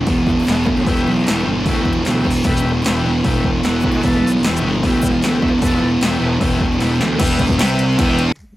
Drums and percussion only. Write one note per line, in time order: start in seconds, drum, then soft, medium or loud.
0.07 kick loud
0.07 open hi-hat medium
0.27 kick medium
0.47 snare loud
0.47 open hi-hat medium
0.66 kick medium
0.87 kick loud
0.87 open hi-hat medium
1.27 snare loud
1.27 open hi-hat medium
1.66 kick loud
1.66 open hi-hat medium
1.85 kick medium
2.05 snare loud
2.05 open hi-hat medium
2.25 kick medium
2.44 kick loud
2.44 open hi-hat medium
2.84 snare loud
2.84 open hi-hat medium
3.24 kick loud
3.24 open hi-hat medium
3.44 kick medium
3.63 snare loud
3.63 open hi-hat soft
3.84 kick medium
4.03 kick loud
4.03 open hi-hat medium
4.43 snare loud
4.43 open hi-hat medium
4.83 kick loud
4.83 open hi-hat medium
5.03 kick medium
5.22 snare loud
5.22 open hi-hat medium
5.42 kick medium
5.62 kick loud
5.62 open hi-hat medium
6.01 snare loud
6.01 open hi-hat medium
6.41 kick loud
6.41 open hi-hat medium
6.61 kick medium
6.80 snare medium
6.80 open hi-hat medium
7.01 snare medium
7.20 kick loud
7.20 crash loud
7.20 ride loud
7.39 kick medium
7.39 ride medium
7.49 kick medium
7.59 snare loud
7.59 ride loud
7.79 ride medium
7.99 kick loud
7.99 ride loud
8.19 ride medium